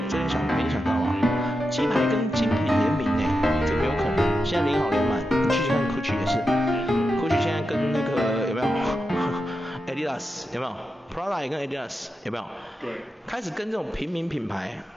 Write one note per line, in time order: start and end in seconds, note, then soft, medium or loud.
0.00 0.46 G3 medium
0.00 1.18 C5 medium
0.12 0.29 C2 medium
0.30 0.48 D2 medium
0.49 0.72 D#2 medium
0.49 1.20 C4 medium
0.86 1.03 F2 medium
1.04 1.22 G2 medium
1.22 1.76 B2 medium
1.22 1.94 D4 medium
1.22 1.45 B4 medium
1.60 1.77 D5 medium
1.78 1.95 D3 medium
1.78 1.95 B4 medium
1.96 2.18 C3 medium
1.96 2.18 D#4 medium
1.96 2.18 C5 medium
2.33 2.51 A#2 loud
2.33 2.56 D4 medium
2.33 2.56 D5 medium
2.51 2.68 G#2 medium
2.68 2.91 G2 loud
2.68 3.40 C4 medium
2.68 3.40 D#5 medium
3.06 3.23 F2 medium
3.25 3.42 G2 loud
3.43 4.14 D#2 loud
3.43 4.14 D#4 medium
3.43 3.61 C5 medium
3.61 3.79 A#4 medium
3.80 3.97 G#4 medium
3.99 4.16 G4 medium
4.18 4.40 G#2 medium
4.18 4.53 F4 medium
4.18 4.40 G#4 medium
4.54 4.77 G2 medium
4.54 4.72 F4 loud
4.73 4.91 G4 medium
4.92 5.15 F2 medium
4.92 5.66 D#4 medium
4.92 5.15 G#4 medium
5.31 5.54 C3 medium
5.31 5.49 A#4 loud
5.50 5.68 C5 loud
5.69 5.93 A#2 medium
5.69 6.46 C#4 medium
5.69 6.26 C#5 medium
6.08 6.33 G#2 medium
6.27 6.47 F5 loud
6.47 6.73 C3 medium
6.47 6.67 D#4 medium
6.47 7.28 G5 medium
6.67 6.87 F4 medium
6.88 7.14 A#2 medium
6.88 7.09 G#4 medium
7.09 7.29 G4 medium
7.30 7.57 G#2 medium
7.30 7.57 F4 medium
7.30 8.14 F5 medium
7.73 8.00 A#2 medium
7.73 7.94 D#4 medium
7.95 8.16 C#4 medium
8.17 8.45 C3 medium
8.17 8.45 C4 medium
8.17 8.45 E5 medium
8.62 8.91 C#3 medium
8.62 8.85 A#3 medium
8.62 8.91 G5 medium
8.86 9.08 G#3 medium
9.09 13.30 F3 medium
9.09 13.33 C4 medium
9.09 13.30 F4 medium
9.09 13.33 A4 medium
9.09 13.30 F5 medium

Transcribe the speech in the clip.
真的想没想到吧？鸡排跟精品联名呢？怎么有可能？现在连好连满，你去看 Gucci 也是。没错。Gucci 现在跟那个有没有？Adidas 有没有？Prada 也跟 Adidas 有没有？对。开始跟这种平民品牌